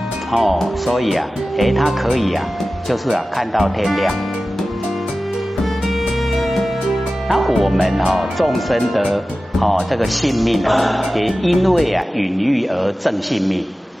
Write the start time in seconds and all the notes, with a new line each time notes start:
Already playing: C4 D#4 G#4 D#5
0.11 D#2 D#3 G3 C4 D#4 G4, high bongo, high conga, maracas
0.36 G4, high conga, claves, maracas
0.48 D#2
0.61 D#3 G3 C4 G4, high bongo, high conga, maracas
0.73 D#2
0.86 G3 C4 G4 D#5, high conga, maracas
1.10 muted steel-string acoustic guitar stroke, high bongo, high conga, low conga, claves, maracas
1.36 G4, high conga, low conga, maracas
1.60 C2 D#3 G3 C4 G4, high bongo, low bongo, high conga, maracas
1.86 C5, maracas
2.10 F2 F3 G3 C4 F4, high bongo, high conga, claves, maracas
2.35 F5, high bongo, high conga, maracas
2.47 F2
2.60 F3 G3 C4 F4, high bongo, high conga, maracas
2.72 F2
2.85 G3 C4 F4 A4, high bongo, maracas
3.10 F5, muted steel-string acoustic guitar stroke, high bongo, high conga, claves, maracas
3.34 A4, high conga, maracas
3.59 F2 F3 G3 C4 F4, high bongo, low bongo, high conga, claves, maracas
3.84 D4 F5, high bongo, high conga, maracas
4.08 G2 D3 F3 A#3 D4 F4 G4, high bongo, high conga, maracas
4.34 A#4, high conga, claves, maracas
4.46 G2
4.59 F3 A#3 D4 F4 G4, high bongo, high conga, maracas
4.71 G2
4.83 F3 A#3 D4 G4 F5, high conga, maracas
5.08 G4, muted steel-string acoustic guitar stroke, high bongo, high conga, low conga, claves, maracas
5.33 A#4, high conga, maracas
5.57 C#2 F3 A#3 D4 G4 A4, high bongo, low bongo, high conga, maracas
5.82 A#4, high conga, maracas
6.06 C2 C3 E3 A#3 C4 E4, high bongo, high conga, claves, maracas
6.32 E4 E5, high bongo, high conga, maracas
6.44 C2
6.56 E3 A#3 C4 E4, high bongo, high conga, maracas
6.68 C2
6.81 E3 A#3 C4 E4 G4, high bongo, maracas
7.06 G4 E5, muted steel-string acoustic guitar stroke, high bongo, high conga, claves, maracas
7.31 G4, high conga, maracas
7.55 C2 E3 A#3 C4 D4 E4, high bongo, low bongo, high conga, claves, maracas
7.80 F5, high bongo, high conga, maracas
8.05 F2 C3 D#3 A3 C4 D#4 F4, high bongo, high conga, maracas
8.30 F4 A4, high conga, claves, maracas
8.42 F2
8.55 D#3 A3 C4 F4, high bongo, high conga, maracas
8.66 F2
8.80 D#3 A3 C4 F4 F5, high conga, maracas
9.05 muted steel-string acoustic guitar stroke, high bongo, high conga, low conga, claves, maracas
9.29 A4, high conga, low conga, maracas
9.53 F2 D#3 A3 C4 F4, high bongo, low bongo, high conga, maracas
9.79 A#4, maracas
10.03 A#1 F3 A3 D4 F4, high bongo, high conga, claves, maracas
10.29 F5, high bongo, high conga, maracas
10.41 A#1
10.53 F3 A3 D4 F4, high bongo, high conga, maracas
10.65 A#1
10.78 A3 D4 F4 A4, high bongo, maracas
11.03 F5, muted steel-string acoustic guitar stroke, high bongo, high conga, claves, maracas
11.28 D2 A4, high conga, maracas
11.52 C2 F3 A3 D4 F4, high bongo, low bongo, low conga, claves, maracas
11.77 A#1 F5, high bongo, low conga, maracas